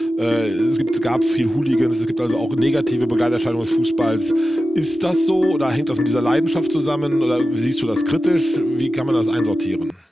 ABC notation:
X:1
M:7/8
L:1/8
Q:1/4=106
K:D
V:1 name="Kalimba"
z D E =F E2 E | z D E F E2 E | D E F2 E D2 | D E F2 E D2 |
D E F2 E D2 |]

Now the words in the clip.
Äh, es gibt, gab viel Hooligans, es gibt also auch negative Begleiterscheinungen des Fußballs. Ist das so oder hängt das mit dieser Leidenschaft zusammen oder siehst du das kritisch? Wie kann man das einsortieren?